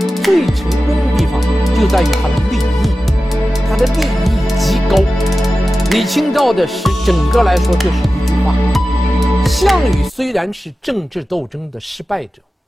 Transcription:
0.00 3.04 F#3 medium
0.00 6.82 A3 medium
0.00 3.04 B3 medium
0.00 3.04 D4 medium
0.00 1.15 A4 medium
0.00 3.04 A4 medium
0.00 3.04 D5 medium
0.00 3.04 B5 medium
0.00 closed hi-hat medium
0.09 closed hi-hat medium
0.17 closed hi-hat medium
0.24 finger snap loud
0.24 closed hi-hat medium
0.48 1.16 B1 loud
0.48 kick loud
0.72 closed hi-hat medium
1.19 2.33 B1 loud
1.19 3.06 B4 medium
1.19 kick loud
1.19 closed hi-hat medium
1.43 closed hi-hat medium
1.66 closed hi-hat medium
1.90 closed hi-hat medium
1.98 closed hi-hat medium
2.06 closed hi-hat medium
2.13 finger snap loud
2.13 closed hi-hat medium
2.37 2.83 B1 loud
2.37 kick medium
2.61 closed hi-hat medium
2.84 3.07 B1 loud
2.84 kick medium
3.08 4.22 F#1 loud
3.08 6.82 F#3 medium
3.08 6.82 C#4 medium
3.08 6.82 E4 medium
3.08 6.82 F#4 medium
3.08 6.82 A4 medium
3.08 6.82 E5 medium
3.08 6.82 A5 medium
3.08 kick loud
3.08 closed hi-hat medium
3.31 closed hi-hat medium
3.55 closed hi-hat medium
3.79 closed hi-hat medium
3.87 closed hi-hat medium
3.95 closed hi-hat medium
4.02 finger snap loud
4.02 closed hi-hat medium
4.26 4.94 F#1 loud
4.26 kick medium
4.50 closed hi-hat medium
4.97 5.88 F#1 loud
4.97 kick loud
4.97 closed hi-hat medium
5.20 closed hi-hat soft
5.26 closed hi-hat medium
5.32 closed hi-hat medium
5.38 closed hi-hat medium
5.44 closed hi-hat medium
5.68 closed hi-hat soft
5.74 closed hi-hat medium
5.80 closed hi-hat medium
5.86 closed hi-hat medium
5.91 finger snap loud
5.91 closed hi-hat medium
6.39 closed hi-hat medium
6.85 8.00 B1 loud
6.85 10.10 F#3 medium
6.85 10.10 A3 medium
6.85 10.10 B3 medium
6.85 10.10 D4 medium
6.85 10.10 A4 medium
6.85 10.10 D5 medium
6.85 10.10 B5 medium
6.85 8.23 C#6 loud
6.85 kick loud
6.85 closed hi-hat medium
6.85 crash loud
7.33 closed hi-hat medium
7.57 closed hi-hat medium
7.65 closed hi-hat medium
7.73 closed hi-hat soft
7.80 finger snap loud
7.80 closed hi-hat medium
8.04 8.72 B1 loud
8.04 kick loud
8.28 closed hi-hat medium
8.75 9.43 B1 loud
8.75 10.10 B5 loud
8.75 kick loud
8.75 closed hi-hat medium
9.22 closed hi-hat medium
9.46 9.91 B1 loud
9.46 kick loud
9.46 cross-stick loud
9.46 closed hi-hat medium
9.54 closed hi-hat medium
9.61 closed hi-hat soft
9.69 finger snap loud
9.69 closed hi-hat medium
9.93 10.10 B1 loud
9.93 kick loud

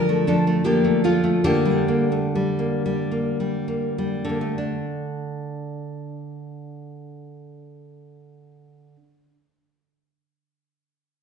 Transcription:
0.00 1.40 D3 medium
0.00 0.26 F3 medium
0.00 0.27 D4 medium
0.00 0.27 A#4 loud
0.09 0.46 A3 medium
0.27 0.63 F3 medium
0.27 0.63 D4 medium
0.27 0.64 A4 loud
0.47 0.66 A3 medium
0.64 1.03 F3 medium
0.64 1.02 A#3 loud
0.64 1.03 G4 loud
0.84 1.04 A3 medium
1.04 1.45 F3 medium
1.04 1.22 A3 medium
1.04 1.43 F4 loud
1.24 1.45 A3 medium
1.44 4.23 D3 loud
1.44 1.87 A#3 loud
1.44 2.79 G4 loud
1.65 2.34 G3 medium
1.88 2.11 A#3 medium
2.12 2.58 A3 medium
2.35 2.84 G3 medium
2.59 3.10 A#3 medium
2.86 3.39 G3 medium
3.11 3.67 A#3 medium
3.40 3.97 G3 medium
3.68 4.28 A#3 medium
3.98 4.57 G3 medium
4.25 8.96 D3 medium
4.29 4.41 A#3 medium
4.41 9.12 A3 medium
4.58 9.29 D4 medium

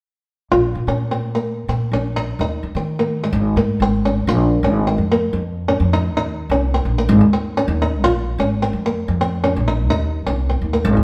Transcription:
0.51 0.73 A#1 medium
0.51 0.70 F4 medium
0.75 0.86 A#2 medium
0.87 1.65 A#2 medium
0.87 1.07 C#4 medium
1.11 1.30 C4 medium
1.35 1.53 A#3 medium
1.68 1.90 A#2 medium
1.68 1.88 C4 medium
1.92 2.35 A#1 medium
1.92 2.12 C#4 medium
2.16 muted nylon-string guitar stroke medium
2.39 2.61 D#2 medium
2.39 2.59 D#4 medium
2.63 2.74 D#3 medium
2.75 3.30 D#3 medium
2.75 2.95 C4 medium
2.99 3.18 A#3 medium
3.24 3.42 G#3 medium
3.33 3.55 G#1 medium
3.56 3.78 G#2 medium
3.56 3.76 A#3 medium
3.80 4.23 G#1 medium
3.80 4.00 C4 medium
4.05 4.24 C#4 medium
4.27 4.60 A#1 medium
4.27 4.47 F4 medium
4.63 4.95 G#1 medium
4.63 4.83 C#4 medium
4.87 5.06 C4 medium
4.98 5.31 F2 medium
5.12 5.30 A#3 medium
5.33 5.76 F2 medium
5.68 5.87 C#4 medium
5.80 6.14 F2 medium
5.93 6.12 D#4 medium
6.14 6.48 D#2 medium
6.14 6.35 D#4 medium
6.50 6.82 C2 medium
6.50 6.70 C#4 medium
6.74 6.93 C4 medium
6.85 7.07 A#1 medium
6.98 7.17 A#3 medium
7.09 7.20 G#1 loud
7.21 7.64 D#2 medium
7.33 7.52 C4 medium
7.57 7.76 C#4 medium
7.68 8.03 D#2 medium
7.82 8.00 D#4 medium
8.03 8.36 A#1 medium
8.03 8.22 F4 medium
8.38 8.71 G#1 medium
8.38 8.58 C#4 medium
8.62 8.81 C4 medium
8.73 9.06 F2 medium
8.86 9.05 A#3 medium
9.08 9.58 F2 medium
9.21 9.40 C4 medium
9.44 9.63 C#4 medium
9.56 9.90 A#1 medium
9.68 9.86 D#4 medium
9.90 10.23 D#2 medium
9.90 10.09 D#4 medium
10.27 10.59 C2 medium
10.27 10.45 C#4 medium
10.49 10.68 C4 medium
10.62 10.83 D#2 medium
10.73 10.92 A#3 medium
10.85 10.96 G#1 loud
10.97 11.03 D#2 medium

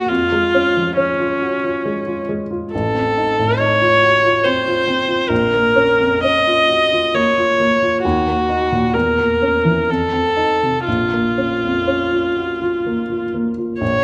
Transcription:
0.00 0.12 A#2 soft
0.00 0.12 A#3 soft
0.00 0.12 C#4 soft
0.00 0.10 F#4 medium
0.00 0.12 F#4 soft
0.00 0.12 G#4 soft
0.09 2.69 F2 soft
0.09 0.96 F4 medium
0.32 0.67 G#3 soft
0.54 0.89 C#4 soft
0.77 1.11 F3 soft
0.96 2.26 C#4 soft
0.96 1.32 C#4 soft
1.20 1.54 F4 soft
1.42 1.63 F#4 soft
1.64 1.99 F4 soft
1.85 2.20 G#3 soft
2.07 2.42 F4 soft
2.29 2.64 G#3 soft
2.51 2.73 F4 soft
2.72 5.28 A1 soft
2.72 3.60 A4 medium
2.95 3.29 C4 soft
3.17 3.51 D#4 soft
3.39 3.73 A2 soft
3.58 3.94 D#4 soft
3.58 4.45 C#5 medium
3.82 4.15 F4 soft
4.03 4.24 F#4 soft
4.25 4.58 F4 soft
4.44 4.79 C4 soft
4.44 5.30 C5 soft
4.68 5.01 F4 soft
4.87 5.22 C4 soft
5.09 5.31 F4 soft
5.28 7.99 A#1 soft
5.28 6.23 A#4 medium
5.54 5.92 A#3 soft
5.76 6.15 C#4 soft
6.00 6.38 F2 soft
6.23 6.61 C#4 soft
6.23 7.16 D#5 medium
6.47 6.83 F4 soft
6.69 6.92 F#4 soft
6.93 7.28 F4 soft
7.14 7.50 A#3 soft
7.14 8.02 C#5 medium
7.38 7.73 F4 soft
7.60 7.95 A#3 soft
7.83 8.04 F4 soft
8.02 8.92 D#2 soft
8.02 8.95 F#4 medium
8.28 8.63 A#3 soft
8.49 8.85 D#4 soft
8.72 8.95 A#2 soft
8.94 9.86 E2 soft
8.94 9.91 A#4 soft
9.18 9.55 A#3 soft
9.42 9.79 C#4 soft
9.65 9.88 E3 soft
9.89 10.84 F2 soft
9.89 10.85 A4 medium
10.13 10.52 C4 soft
10.37 10.76 D#4 soft
10.63 10.87 C3 soft
10.86 13.78 A#1 soft
10.86 13.29 F4 soft
11.13 11.53 A#3 soft
11.38 11.78 C#4 soft
11.65 12.03 F2 soft
11.87 12.26 C#4 soft
12.13 12.51 F4 soft
12.37 12.60 F#4 soft
12.62 13.00 F4 soft
12.86 13.24 A#3 soft
13.10 13.49 F4 soft
13.34 13.72 A#3 soft
13.58 13.81 F4 soft
13.80 14.03 A#1 soft
13.80 14.03 C#5 medium

